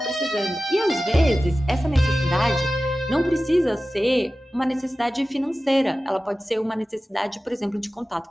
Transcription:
0.00 0.35 D#5 loud
0.38 0.87 G5 medium
0.90 1.32 F5 medium
1.14 1.84 C#2 medium
1.14 kick medium
1.14 snare loud
1.14 ride medium
1.69 snare soft
1.69 ride medium
1.95 6.74 C2 medium
1.95 6.06 C5 medium
1.95 kick loud
1.95 crash medium

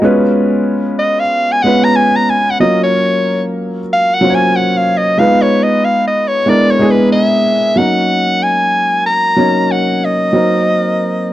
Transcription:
0.00 1.21 G#3 medium
0.00 1.21 B3 medium
0.00 1.22 C#4 medium
0.00 0.22 F#4 medium
0.00 0.21 D#5 medium
0.04 1.22 F4 medium
0.04 1.22 B4 loud
0.99 1.21 D#5 medium
1.20 1.53 F5 medium
1.52 1.64 G#5 loud
1.62 2.53 G#3 medium
1.62 2.53 B3 medium
1.62 2.53 C#4 medium
1.62 2.54 F4 medium
1.62 1.86 F#5 medium
1.67 2.54 B4 medium
1.84 1.97 A#5 loud
1.96 2.17 G#5 loud
2.16 2.31 A#5 medium
2.29 2.52 G#5 loud
2.50 2.60 F#5 loud
2.60 3.79 F#3 medium
2.60 3.79 A#3 medium
2.60 3.80 C#4 medium
2.60 3.80 F4 medium
2.60 3.80 A#4 medium
2.60 2.79 D#5 medium
2.83 3.42 C#5 medium
3.93 4.16 F5 loud
4.14 4.36 F#5 loud
4.21 5.10 F#3 medium
4.21 5.11 A#3 medium
4.21 5.11 C#4 medium
4.21 5.11 F4 medium
4.21 4.31 C5 medium
4.30 5.15 C#5 medium
4.35 4.58 G#5 loud
4.56 4.79 F#5 medium
4.77 4.99 F5 medium
4.97 5.21 D#5 loud
5.18 6.37 G#3 medium
5.18 6.37 B3 medium
5.18 6.38 D#4 medium
5.18 6.38 F4 medium
5.18 6.38 B4 medium
5.18 5.44 F5 loud
5.42 5.65 C#5 medium
5.63 5.86 D#5 medium
5.85 6.05 F5 loud
6.07 6.30 D#5 medium
6.28 6.51 C#5 medium
6.46 6.76 G#3 medium
6.46 6.76 B3 medium
6.46 6.77 D4 medium
6.46 6.77 E4 medium
6.46 6.77 A#4 medium
6.46 6.72 D5 loud
6.71 6.92 C#5 medium
6.79 7.68 G#3 medium
6.79 7.69 B3 medium
6.79 7.69 D4 medium
6.79 7.69 E4 medium
6.79 7.70 G#4 medium
6.91 7.12 B4 medium
7.12 7.79 E5 medium
7.76 8.95 F#3 medium
7.76 8.95 A#3 medium
7.76 8.96 C#4 medium
7.76 8.96 D#4 medium
7.76 8.96 A#4 medium
7.76 8.45 F#5 medium
8.43 9.06 G#5 loud
9.06 9.73 A#5 loud
9.36 10.26 F#3 medium
9.36 10.27 A#3 medium
9.36 10.27 C#4 medium
9.36 10.27 D#4 medium
9.36 10.28 C#5 medium
9.71 10.06 F#5 medium
10.05 11.32 D#5 medium
10.33 11.33 F#3 medium
10.33 11.33 A#3 medium
10.33 11.33 C4 medium
10.33 11.33 D#4 medium
10.33 11.33 A#4 medium

